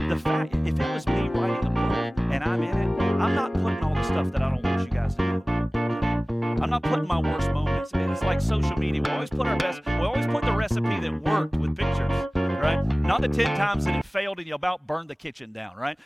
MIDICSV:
0, 0, Header, 1, 5, 480
1, 0, Start_track
1, 0, Key_signature, -2, "major"
1, 0, Tempo, 550459
1, 927, Time_signature, 4, 2, 24, 8
1, 12222, End_track
2, 0, Start_track
2, 0, Title_t, "Clean electric guitar"
2, 0, Program_c, 0, 27
2, 221, Note_on_c, 0, 60, 90
2, 221, Note_on_c, 0, 67, 91
2, 225, Note_on_c, 0, 70, 110
2, 324, Note_off_c, 0, 70, 0
2, 331, Note_off_c, 0, 67, 0
2, 354, Note_off_c, 0, 60, 0
2, 695, Note_on_c, 0, 60, 72
2, 698, Note_on_c, 0, 67, 86
2, 705, Note_on_c, 0, 72, 89
2, 811, Note_off_c, 0, 72, 0
2, 813, Note_off_c, 0, 67, 0
2, 831, Note_off_c, 0, 60, 0
2, 932, Note_on_c, 0, 62, 74
2, 939, Note_on_c, 0, 67, 87
2, 944, Note_on_c, 0, 70, 94
2, 1051, Note_off_c, 0, 70, 0
2, 1062, Note_off_c, 0, 67, 0
2, 1069, Note_off_c, 0, 62, 0
2, 1297, Note_on_c, 0, 72, 69
2, 1301, Note_on_c, 0, 67, 47
2, 1307, Note_on_c, 0, 62, 53
2, 1401, Note_off_c, 0, 62, 0
2, 1401, Note_off_c, 0, 72, 0
2, 1403, Note_off_c, 0, 67, 0
2, 1531, Note_on_c, 0, 70, 77
2, 1537, Note_on_c, 0, 67, 77
2, 1541, Note_on_c, 0, 62, 66
2, 1641, Note_off_c, 0, 62, 0
2, 1645, Note_off_c, 0, 67, 0
2, 1651, Note_on_c, 0, 62, 59
2, 1655, Note_off_c, 0, 70, 0
2, 1656, Note_on_c, 0, 67, 64
2, 1665, Note_on_c, 0, 70, 76
2, 1756, Note_off_c, 0, 70, 0
2, 1758, Note_off_c, 0, 62, 0
2, 1760, Note_off_c, 0, 67, 0
2, 2609, Note_on_c, 0, 58, 83
2, 2617, Note_on_c, 0, 65, 98
2, 2624, Note_on_c, 0, 70, 94
2, 2730, Note_off_c, 0, 70, 0
2, 2732, Note_off_c, 0, 65, 0
2, 2747, Note_off_c, 0, 58, 0
2, 2846, Note_on_c, 0, 58, 81
2, 2851, Note_on_c, 0, 65, 95
2, 2856, Note_on_c, 0, 68, 88
2, 2965, Note_off_c, 0, 68, 0
2, 2977, Note_off_c, 0, 65, 0
2, 2985, Note_off_c, 0, 58, 0
2, 3204, Note_on_c, 0, 70, 66
2, 3208, Note_on_c, 0, 65, 71
2, 3214, Note_on_c, 0, 58, 58
2, 3314, Note_off_c, 0, 70, 0
2, 3316, Note_off_c, 0, 65, 0
2, 3317, Note_off_c, 0, 58, 0
2, 3444, Note_on_c, 0, 68, 80
2, 3456, Note_on_c, 0, 65, 77
2, 3457, Note_on_c, 0, 58, 62
2, 3557, Note_off_c, 0, 58, 0
2, 3566, Note_off_c, 0, 65, 0
2, 3568, Note_on_c, 0, 58, 60
2, 3573, Note_off_c, 0, 68, 0
2, 3577, Note_on_c, 0, 65, 64
2, 3584, Note_on_c, 0, 68, 70
2, 3676, Note_off_c, 0, 58, 0
2, 3678, Note_off_c, 0, 68, 0
2, 3681, Note_off_c, 0, 65, 0
2, 4051, Note_on_c, 0, 58, 89
2, 4055, Note_on_c, 0, 65, 97
2, 4057, Note_on_c, 0, 68, 96
2, 4152, Note_off_c, 0, 68, 0
2, 4160, Note_off_c, 0, 65, 0
2, 4188, Note_off_c, 0, 58, 0
2, 4526, Note_on_c, 0, 58, 88
2, 4529, Note_on_c, 0, 65, 92
2, 4532, Note_on_c, 0, 70, 90
2, 4646, Note_off_c, 0, 65, 0
2, 4647, Note_off_c, 0, 70, 0
2, 4665, Note_off_c, 0, 58, 0
2, 4772, Note_on_c, 0, 62, 70
2, 4779, Note_on_c, 0, 65, 68
2, 4779, Note_on_c, 0, 69, 76
2, 4879, Note_off_c, 0, 69, 0
2, 4885, Note_off_c, 0, 65, 0
2, 4908, Note_off_c, 0, 62, 0
2, 5011, Note_on_c, 0, 62, 64
2, 5015, Note_on_c, 0, 65, 59
2, 5021, Note_on_c, 0, 69, 69
2, 5118, Note_off_c, 0, 62, 0
2, 5119, Note_off_c, 0, 65, 0
2, 5122, Note_off_c, 0, 69, 0
2, 5138, Note_on_c, 0, 70, 52
2, 5141, Note_on_c, 0, 65, 50
2, 5144, Note_on_c, 0, 62, 52
2, 5241, Note_off_c, 0, 62, 0
2, 5241, Note_off_c, 0, 70, 0
2, 5242, Note_off_c, 0, 65, 0
2, 5252, Note_on_c, 0, 62, 83
2, 5254, Note_on_c, 0, 65, 82
2, 5260, Note_on_c, 0, 69, 82
2, 5358, Note_off_c, 0, 69, 0
2, 5366, Note_off_c, 0, 65, 0
2, 5388, Note_off_c, 0, 62, 0
2, 5599, Note_on_c, 0, 69, 57
2, 5604, Note_on_c, 0, 65, 58
2, 5606, Note_on_c, 0, 62, 47
2, 5706, Note_off_c, 0, 62, 0
2, 5711, Note_off_c, 0, 69, 0
2, 5714, Note_off_c, 0, 65, 0
2, 5960, Note_on_c, 0, 62, 77
2, 5963, Note_on_c, 0, 67, 84
2, 5964, Note_on_c, 0, 70, 89
2, 6065, Note_off_c, 0, 70, 0
2, 6075, Note_off_c, 0, 67, 0
2, 6102, Note_off_c, 0, 62, 0
2, 6313, Note_on_c, 0, 70, 81
2, 6321, Note_on_c, 0, 67, 76
2, 6325, Note_on_c, 0, 62, 65
2, 6435, Note_off_c, 0, 62, 0
2, 6438, Note_off_c, 0, 70, 0
2, 6438, Note_on_c, 0, 61, 60
2, 6441, Note_off_c, 0, 67, 0
2, 6444, Note_on_c, 0, 65, 66
2, 6448, Note_on_c, 0, 70, 63
2, 6551, Note_off_c, 0, 61, 0
2, 6554, Note_off_c, 0, 65, 0
2, 6556, Note_off_c, 0, 70, 0
2, 6680, Note_on_c, 0, 61, 78
2, 6686, Note_on_c, 0, 65, 71
2, 6688, Note_on_c, 0, 70, 81
2, 6791, Note_off_c, 0, 70, 0
2, 6799, Note_off_c, 0, 65, 0
2, 6823, Note_off_c, 0, 61, 0
2, 6917, Note_on_c, 0, 61, 56
2, 6924, Note_on_c, 0, 65, 61
2, 6928, Note_on_c, 0, 70, 66
2, 7031, Note_off_c, 0, 61, 0
2, 7034, Note_off_c, 0, 65, 0
2, 7037, Note_off_c, 0, 70, 0
2, 7041, Note_on_c, 0, 72, 58
2, 7047, Note_on_c, 0, 65, 44
2, 7053, Note_on_c, 0, 61, 51
2, 7148, Note_off_c, 0, 61, 0
2, 7153, Note_off_c, 0, 65, 0
2, 7153, Note_off_c, 0, 72, 0
2, 7158, Note_on_c, 0, 61, 75
2, 7163, Note_on_c, 0, 65, 81
2, 7169, Note_on_c, 0, 70, 88
2, 7271, Note_off_c, 0, 70, 0
2, 7279, Note_off_c, 0, 65, 0
2, 7302, Note_off_c, 0, 61, 0
2, 7525, Note_on_c, 0, 69, 59
2, 7527, Note_on_c, 0, 65, 55
2, 7533, Note_on_c, 0, 60, 45
2, 7634, Note_off_c, 0, 60, 0
2, 7635, Note_off_c, 0, 69, 0
2, 7636, Note_off_c, 0, 65, 0
2, 7884, Note_on_c, 0, 60, 76
2, 7892, Note_on_c, 0, 65, 85
2, 7896, Note_on_c, 0, 69, 97
2, 7997, Note_off_c, 0, 69, 0
2, 8003, Note_off_c, 0, 65, 0
2, 8025, Note_off_c, 0, 60, 0
2, 8237, Note_on_c, 0, 69, 80
2, 8240, Note_on_c, 0, 65, 83
2, 8246, Note_on_c, 0, 60, 77
2, 8352, Note_off_c, 0, 60, 0
2, 8358, Note_off_c, 0, 65, 0
2, 8361, Note_off_c, 0, 69, 0
2, 8362, Note_on_c, 0, 60, 59
2, 8368, Note_on_c, 0, 65, 60
2, 8372, Note_on_c, 0, 69, 73
2, 8474, Note_off_c, 0, 60, 0
2, 8476, Note_off_c, 0, 69, 0
2, 8477, Note_off_c, 0, 65, 0
2, 8601, Note_on_c, 0, 62, 84
2, 8604, Note_on_c, 0, 65, 84
2, 8614, Note_on_c, 0, 69, 90
2, 8708, Note_off_c, 0, 69, 0
2, 8718, Note_off_c, 0, 65, 0
2, 8744, Note_off_c, 0, 62, 0
2, 8836, Note_on_c, 0, 62, 69
2, 8841, Note_on_c, 0, 65, 71
2, 8846, Note_on_c, 0, 69, 69
2, 8951, Note_off_c, 0, 62, 0
2, 8954, Note_off_c, 0, 65, 0
2, 8956, Note_off_c, 0, 69, 0
2, 8967, Note_on_c, 0, 70, 60
2, 8969, Note_on_c, 0, 65, 48
2, 8977, Note_on_c, 0, 62, 42
2, 9076, Note_off_c, 0, 70, 0
2, 9077, Note_off_c, 0, 62, 0
2, 9078, Note_off_c, 0, 65, 0
2, 9088, Note_on_c, 0, 62, 77
2, 9089, Note_on_c, 0, 65, 81
2, 9093, Note_on_c, 0, 69, 99
2, 9196, Note_off_c, 0, 69, 0
2, 9204, Note_off_c, 0, 65, 0
2, 9227, Note_off_c, 0, 62, 0
2, 9453, Note_on_c, 0, 69, 58
2, 9461, Note_on_c, 0, 65, 63
2, 9465, Note_on_c, 0, 62, 47
2, 9560, Note_off_c, 0, 69, 0
2, 9564, Note_off_c, 0, 65, 0
2, 9566, Note_off_c, 0, 62, 0
2, 9816, Note_on_c, 0, 62, 80
2, 9823, Note_on_c, 0, 67, 96
2, 9823, Note_on_c, 0, 70, 87
2, 9932, Note_off_c, 0, 70, 0
2, 9937, Note_off_c, 0, 67, 0
2, 9952, Note_off_c, 0, 62, 0
2, 10299, Note_on_c, 0, 61, 81
2, 10307, Note_on_c, 0, 65, 96
2, 10313, Note_on_c, 0, 70, 103
2, 10408, Note_off_c, 0, 70, 0
2, 10412, Note_off_c, 0, 65, 0
2, 10418, Note_off_c, 0, 61, 0
2, 10418, Note_on_c, 0, 70, 55
2, 10423, Note_on_c, 0, 65, 61
2, 10428, Note_on_c, 0, 61, 49
2, 10523, Note_off_c, 0, 70, 0
2, 10525, Note_off_c, 0, 65, 0
2, 10528, Note_off_c, 0, 61, 0
2, 10543, Note_on_c, 0, 61, 77
2, 10550, Note_on_c, 0, 65, 80
2, 10553, Note_on_c, 0, 70, 81
2, 10647, Note_off_c, 0, 70, 0
2, 10655, Note_off_c, 0, 65, 0
2, 10676, Note_off_c, 0, 61, 0
2, 10776, Note_on_c, 0, 61, 69
2, 10781, Note_on_c, 0, 65, 64
2, 10782, Note_on_c, 0, 70, 64
2, 10882, Note_off_c, 0, 61, 0
2, 10885, Note_off_c, 0, 65, 0
2, 10885, Note_off_c, 0, 70, 0
2, 10891, Note_on_c, 0, 72, 65
2, 10899, Note_on_c, 0, 65, 58
2, 10900, Note_on_c, 0, 61, 52
2, 11000, Note_off_c, 0, 61, 0
2, 11000, Note_off_c, 0, 72, 0
2, 11004, Note_off_c, 0, 65, 0
2, 11010, Note_on_c, 0, 61, 81
2, 11017, Note_on_c, 0, 65, 81
2, 11023, Note_on_c, 0, 70, 84
2, 11120, Note_off_c, 0, 70, 0
2, 11126, Note_off_c, 0, 65, 0
2, 11150, Note_off_c, 0, 61, 0
2, 11372, Note_on_c, 0, 69, 52
2, 11376, Note_on_c, 0, 65, 47
2, 11381, Note_on_c, 0, 60, 43
2, 11481, Note_off_c, 0, 69, 0
2, 11483, Note_off_c, 0, 65, 0
2, 11485, Note_off_c, 0, 60, 0
2, 11723, Note_on_c, 0, 60, 82
2, 11729, Note_on_c, 0, 65, 87
2, 11731, Note_on_c, 0, 69, 85
2, 11831, Note_off_c, 0, 69, 0
2, 11839, Note_off_c, 0, 65, 0
2, 11867, Note_off_c, 0, 60, 0
2, 12085, Note_on_c, 0, 69, 87
2, 12093, Note_on_c, 0, 65, 75
2, 12096, Note_on_c, 0, 60, 63
2, 12206, Note_off_c, 0, 65, 0
2, 12207, Note_off_c, 0, 60, 0
2, 12214, Note_off_c, 0, 69, 0
2, 12222, End_track
3, 0, Start_track
3, 0, Title_t, "Grand piano"
3, 0, Program_c, 1, 0
3, 0, Control_c, 1, 64, 127
3, 0, Note_on_c, 1, 58, 69
3, 0, Note_on_c, 1, 60, 73
3, 0, Note_on_c, 1, 65, 67
3, 0, Note_on_c, 1, 67, 90
3, 651, Note_off_c, 1, 58, 0
3, 654, Note_off_c, 1, 60, 0
3, 659, Note_off_c, 1, 65, 0
3, 664, Note_off_c, 1, 67, 0
3, 931, Note_on_c, 1, 60, 73
3, 936, Note_on_c, 1, 62, 59
3, 940, Control_c, 1, 64, 0
3, 949, Note_on_c, 1, 65, 62
3, 956, Note_on_c, 1, 67, 79
3, 1082, Control_c, 1, 64, 127
3, 2107, Note_off_c, 1, 62, 0
3, 2113, Note_off_c, 1, 65, 0
3, 2117, Note_off_c, 1, 67, 0
3, 2254, Note_on_c, 1, 65, 60
3, 2257, Note_on_c, 1, 62, 57
3, 2364, Note_off_c, 1, 65, 0
3, 2366, Note_off_c, 1, 62, 0
3, 2374, Note_on_c, 1, 67, 83
3, 2476, Note_off_c, 1, 67, 0
3, 2489, Note_on_c, 1, 67, 59
3, 2489, Note_on_c, 1, 70, 71
3, 2575, Note_off_c, 1, 60, 0
3, 2592, Note_on_c, 1, 58, 75
3, 2603, Note_on_c, 1, 61, 68
3, 2612, Note_on_c, 1, 65, 70
3, 2615, Control_c, 1, 64, 0
3, 2621, Note_on_c, 1, 66, 65
3, 2670, Note_off_c, 1, 66, 0
3, 2673, Note_on_c, 1, 68, 83
3, 2715, Note_off_c, 1, 67, 0
3, 2715, Note_off_c, 1, 70, 0
3, 2749, Control_c, 1, 64, 127
3, 4483, Note_off_c, 1, 58, 0
3, 4488, Note_off_c, 1, 61, 0
3, 4493, Note_off_c, 1, 65, 0
3, 4524, Note_off_c, 1, 68, 0
3, 4777, Control_c, 1, 64, 0
3, 12222, End_track
4, 0, Start_track
4, 0, Title_t, "Fingered electric bass"
4, 0, Program_c, 2, 33
4, 0, Note_on_c, 2, 39, 119
4, 134, Note_off_c, 2, 39, 0
4, 225, Note_on_c, 2, 51, 101
4, 375, Note_off_c, 2, 51, 0
4, 465, Note_on_c, 2, 39, 109
4, 699, Note_on_c, 2, 51, 93
4, 712, Note_off_c, 2, 39, 0
4, 851, Note_off_c, 2, 51, 0
4, 933, Note_on_c, 2, 34, 109
4, 1087, Note_off_c, 2, 34, 0
4, 1171, Note_on_c, 2, 46, 99
4, 1326, Note_off_c, 2, 46, 0
4, 1414, Note_on_c, 2, 34, 105
4, 1656, Note_on_c, 2, 46, 98
4, 1669, Note_off_c, 2, 34, 0
4, 1809, Note_off_c, 2, 46, 0
4, 1895, Note_on_c, 2, 34, 109
4, 2048, Note_off_c, 2, 34, 0
4, 2142, Note_on_c, 2, 46, 104
4, 2293, Note_off_c, 2, 46, 0
4, 2380, Note_on_c, 2, 34, 111
4, 2531, Note_off_c, 2, 34, 0
4, 2614, Note_on_c, 2, 42, 100
4, 2923, Note_off_c, 2, 42, 0
4, 3093, Note_on_c, 2, 42, 91
4, 3246, Note_off_c, 2, 42, 0
4, 3333, Note_on_c, 2, 30, 102
4, 3487, Note_off_c, 2, 30, 0
4, 3566, Note_on_c, 2, 42, 90
4, 3721, Note_off_c, 2, 42, 0
4, 3806, Note_on_c, 2, 30, 116
4, 3962, Note_off_c, 2, 30, 0
4, 4044, Note_on_c, 2, 42, 102
4, 4200, Note_off_c, 2, 42, 0
4, 4285, Note_on_c, 2, 30, 102
4, 4441, Note_off_c, 2, 30, 0
4, 4524, Note_on_c, 2, 42, 99
4, 4680, Note_off_c, 2, 42, 0
4, 4771, Note_on_c, 2, 34, 94
4, 4925, Note_off_c, 2, 34, 0
4, 5006, Note_on_c, 2, 46, 98
4, 5162, Note_off_c, 2, 46, 0
4, 5248, Note_on_c, 2, 34, 101
4, 5403, Note_off_c, 2, 34, 0
4, 5488, Note_on_c, 2, 46, 84
4, 5733, Note_on_c, 2, 39, 105
4, 5746, Note_off_c, 2, 46, 0
4, 5886, Note_off_c, 2, 39, 0
4, 5975, Note_on_c, 2, 51, 88
4, 6128, Note_off_c, 2, 51, 0
4, 6208, Note_on_c, 2, 39, 101
4, 6363, Note_off_c, 2, 39, 0
4, 6443, Note_on_c, 2, 30, 83
4, 6756, Note_off_c, 2, 30, 0
4, 6927, Note_on_c, 2, 42, 91
4, 7083, Note_off_c, 2, 42, 0
4, 7170, Note_on_c, 2, 30, 101
4, 7409, Note_off_c, 2, 30, 0
4, 7409, Note_on_c, 2, 38, 94
4, 7564, Note_off_c, 2, 38, 0
4, 7646, Note_on_c, 2, 38, 109
4, 7890, Note_off_c, 2, 38, 0
4, 7890, Note_on_c, 2, 50, 109
4, 8045, Note_off_c, 2, 50, 0
4, 8128, Note_on_c, 2, 38, 114
4, 8370, Note_off_c, 2, 38, 0
4, 8370, Note_on_c, 2, 50, 98
4, 8525, Note_off_c, 2, 50, 0
4, 8609, Note_on_c, 2, 34, 105
4, 8764, Note_off_c, 2, 34, 0
4, 8852, Note_on_c, 2, 46, 103
4, 9007, Note_off_c, 2, 46, 0
4, 9093, Note_on_c, 2, 34, 101
4, 9247, Note_off_c, 2, 34, 0
4, 9336, Note_on_c, 2, 46, 100
4, 9574, Note_off_c, 2, 46, 0
4, 9574, Note_on_c, 2, 39, 110
4, 9728, Note_off_c, 2, 39, 0
4, 9817, Note_on_c, 2, 51, 88
4, 9970, Note_off_c, 2, 51, 0
4, 10054, Note_on_c, 2, 39, 96
4, 10208, Note_off_c, 2, 39, 0
4, 10293, Note_on_c, 2, 30, 89
4, 10604, Note_off_c, 2, 30, 0
4, 10772, Note_on_c, 2, 42, 95
4, 10927, Note_off_c, 2, 42, 0
4, 11015, Note_on_c, 2, 30, 92
4, 11251, Note_off_c, 2, 30, 0
4, 11251, Note_on_c, 2, 38, 86
4, 11407, Note_off_c, 2, 38, 0
4, 11498, Note_on_c, 2, 38, 99
4, 11734, Note_off_c, 2, 38, 0
4, 11734, Note_on_c, 2, 50, 100
4, 11889, Note_off_c, 2, 50, 0
4, 11984, Note_on_c, 2, 38, 103
4, 12222, Note_off_c, 2, 38, 0
4, 12222, End_track
5, 0, Start_track
5, 0, Title_t, "Muted clean electric guitar strokes"
5, 104, Note_on_c, 9, 29, 45
5, 191, Note_off_c, 9, 29, 0
5, 334, Note_on_c, 9, 29, 52
5, 421, Note_off_c, 9, 29, 0
5, 459, Note_on_c, 9, 29, 48
5, 546, Note_off_c, 9, 29, 0
5, 573, Note_on_c, 9, 29, 43
5, 660, Note_off_c, 9, 29, 0
5, 815, Note_on_c, 9, 29, 41
5, 902, Note_off_c, 9, 29, 0
5, 1062, Note_on_c, 9, 29, 51
5, 1149, Note_off_c, 9, 29, 0
5, 1173, Note_on_c, 9, 29, 40
5, 1260, Note_off_c, 9, 29, 0
5, 1412, Note_on_c, 9, 29, 44
5, 1499, Note_off_c, 9, 29, 0
5, 1766, Note_on_c, 9, 29, 49
5, 1853, Note_off_c, 9, 29, 0
5, 1895, Note_on_c, 9, 29, 39
5, 1982, Note_off_c, 9, 29, 0
5, 2001, Note_on_c, 9, 29, 55
5, 2088, Note_off_c, 9, 29, 0
5, 2243, Note_on_c, 9, 29, 48
5, 2331, Note_off_c, 9, 29, 0
5, 2365, Note_on_c, 9, 29, 42
5, 2452, Note_off_c, 9, 29, 0
5, 2490, Note_on_c, 9, 29, 56
5, 2577, Note_off_c, 9, 29, 0
5, 2734, Note_on_c, 9, 29, 49
5, 2821, Note_off_c, 9, 29, 0
5, 2976, Note_on_c, 9, 29, 46
5, 3063, Note_off_c, 9, 29, 0
5, 3095, Note_on_c, 9, 29, 35
5, 3182, Note_off_c, 9, 29, 0
5, 3328, Note_on_c, 9, 29, 45
5, 3415, Note_off_c, 9, 29, 0
5, 3689, Note_on_c, 9, 29, 45
5, 3776, Note_off_c, 9, 29, 0
5, 3810, Note_on_c, 9, 29, 53
5, 3897, Note_off_c, 9, 29, 0
5, 3921, Note_on_c, 9, 29, 56
5, 4008, Note_off_c, 9, 29, 0
5, 4163, Note_on_c, 9, 29, 47
5, 4250, Note_off_c, 9, 29, 0
5, 4283, Note_on_c, 9, 29, 39
5, 4371, Note_off_c, 9, 29, 0
5, 4401, Note_on_c, 9, 29, 56
5, 4488, Note_off_c, 9, 29, 0
5, 4651, Note_on_c, 9, 29, 36
5, 4738, Note_off_c, 9, 29, 0
5, 4889, Note_on_c, 9, 29, 43
5, 4976, Note_off_c, 9, 29, 0
5, 5369, Note_on_c, 9, 29, 44
5, 5456, Note_off_c, 9, 29, 0
5, 5481, Note_on_c, 9, 29, 47
5, 5569, Note_off_c, 9, 29, 0
5, 5831, Note_on_c, 9, 29, 41
5, 5918, Note_off_c, 9, 29, 0
5, 6076, Note_on_c, 9, 29, 44
5, 6163, Note_off_c, 9, 29, 0
5, 6204, Note_on_c, 9, 29, 43
5, 6291, Note_off_c, 9, 29, 0
5, 6802, Note_on_c, 9, 29, 40
5, 6889, Note_off_c, 9, 29, 0
5, 7281, Note_on_c, 9, 29, 50
5, 7368, Note_off_c, 9, 29, 0
5, 7401, Note_on_c, 9, 29, 47
5, 7489, Note_off_c, 9, 29, 0
5, 7644, Note_on_c, 9, 29, 42
5, 7731, Note_off_c, 9, 29, 0
5, 7768, Note_on_c, 9, 29, 43
5, 7855, Note_off_c, 9, 29, 0
5, 8007, Note_on_c, 9, 29, 43
5, 8095, Note_off_c, 9, 29, 0
5, 8120, Note_on_c, 9, 29, 36
5, 8207, Note_off_c, 9, 29, 0
5, 8487, Note_on_c, 9, 29, 42
5, 8574, Note_off_c, 9, 29, 0
5, 8719, Note_on_c, 9, 29, 39
5, 8806, Note_off_c, 9, 29, 0
5, 9206, Note_on_c, 9, 29, 46
5, 9294, Note_off_c, 9, 29, 0
5, 9338, Note_on_c, 9, 29, 40
5, 9426, Note_off_c, 9, 29, 0
5, 9580, Note_on_c, 9, 29, 46
5, 9667, Note_off_c, 9, 29, 0
5, 9701, Note_on_c, 9, 29, 47
5, 9788, Note_off_c, 9, 29, 0
5, 9943, Note_on_c, 9, 29, 52
5, 10030, Note_off_c, 9, 29, 0
5, 10057, Note_on_c, 9, 29, 42
5, 10144, Note_off_c, 9, 29, 0
5, 10181, Note_on_c, 9, 29, 57
5, 10268, Note_off_c, 9, 29, 0
5, 10658, Note_on_c, 9, 29, 43
5, 10745, Note_off_c, 9, 29, 0
5, 11130, Note_on_c, 9, 29, 39
5, 11217, Note_off_c, 9, 29, 0
5, 11247, Note_on_c, 9, 29, 36
5, 11335, Note_off_c, 9, 29, 0
5, 11497, Note_on_c, 9, 29, 42
5, 11584, Note_off_c, 9, 29, 0
5, 11609, Note_on_c, 9, 29, 46
5, 11696, Note_off_c, 9, 29, 0
5, 11841, Note_on_c, 9, 29, 38
5, 11928, Note_off_c, 9, 29, 0
5, 11974, Note_on_c, 9, 29, 45
5, 12061, Note_off_c, 9, 29, 0
5, 12222, End_track
0, 0, End_of_file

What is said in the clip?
The fact, if it was me writing a book and I'm in it, I'm not putting all the stuff that I don't want you guys to know about, okay? I'm not putting my worst moments. It's like social media. We always put our best, we always put the recipe that worked with pictures, right? Not the 10 times that it failed and you about burned the kitchen down, right?